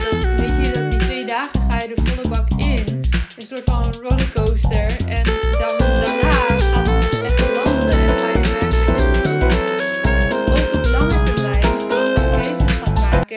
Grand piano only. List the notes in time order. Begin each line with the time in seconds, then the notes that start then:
5.79 A3 C4 G4 B4
6.06 A3 C4 G4 B4
7.39 A3 C4 G4 C5
7.65 F#3 C4 E4 B4
8.08 F#3 C4 E4 B4
8.87 F#3 C4 E4 B4
8.95 C5
9.41 E3 C4 E4 B4
9.47 F#3
10.03 G#3 C4 E4 A#4
10.30 G#3 C4 E4 A#4
11.63 G#3 C4 E4 A#4
11.89 G#3 C4 E4 A#4
12.16 F3 C4 E4 A4
12.32 F3 C4 E4 A4
12.39 B4
12.96 A5
13.12 F3 C4 E4 B4